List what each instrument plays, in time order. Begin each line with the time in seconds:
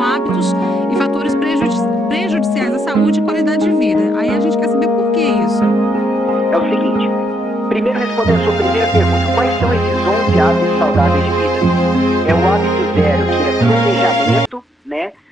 Already playing: synth drone G#3 A#3 A#4 C#5, french horn section C#4, synth pluck F#4
0.29 synth pluck F#3, viola section A#3, french horn section C#4
0.62 viola section A#3, synth pluck F#4
0.95 viola section A#3, synth pluck F#4
1.27 viola section A#3, synth pluck C#4
1.61 synth pluck F#3, viola section A#3, french horn section A#3
2.28 french horn section G#3
2.61 viola section A#3, french horn section C#4, synth pluck F#4
2.95 synth pluck G#3, viola section G#3, synth drone G#3 A#3 A#4 D#5, french horn section D#4
3.27 viola section G#3, synth pluck G#4
3.61 viola section G#3, synth pluck G#4
3.95 viola section G#3, synth pluck D#4
4.28 viola section G#3, synth pluck G#3, french horn section A#3
5.29 viola section G#3, synth pluck G#4
5.61 viola section G#3, synth pluck G#3, french horn section C4
5.95 viola section G#3, synth pluck G#4
6.29 viola section G#3, synth pluck G#4
6.61 viola section G#3, synth pluck D#4
6.94 viola section G#3, synth pluck G#3
7.94 viola section G#3, synth pluck G#4, violin section D#5
8.28 cello section F2, synth pluck F3, synth drone G#3 C4 F4 C5, viola section C4 G#4, violin section F5
8.61 viola section C4 G#4, synth pluck F4
8.95 cello section F2, viola section C4 G#4, synth pluck F4
9.28 synth pluck C4, viola section C4 G#4
9.62 cello section F2, synth pluck F3, viola section C4 G#4, violin section C5
9.94 viola section C4 G#4
10.27 cello section F2, viola section C4 G#4
10.61 viola section C4 G#4, synth pluck F4
10.95 cello section F2, synth pluck F3, viola section C4 G#4, violin section C5
11.28 viola section C4 G#4, synth pluck F4
11.61 cello section F2, viola section C4 G#4, synth pluck F4
11.95 synth pluck C4, viola section C4 G#4
12.27 cello section F2, synth pluck F3, viola section C4 G#4, violin section A#4
12.61 viola section C4 G#4
12.94 cello section F2, viola section C4 G#4, violin section G#4
13.28 viola section C4 G#4, synth pluck F4, violin section D#5
13.62 cello section A#2, synth drone A#3 C#4 F4 A#4, synth pluck A#3, viola section C#4 A#4, violin section F5
13.95 viola section C#4 A#4, synth pluck A#4
14.27 cello section A#2, viola section C#4 A#4, synth pluck A#4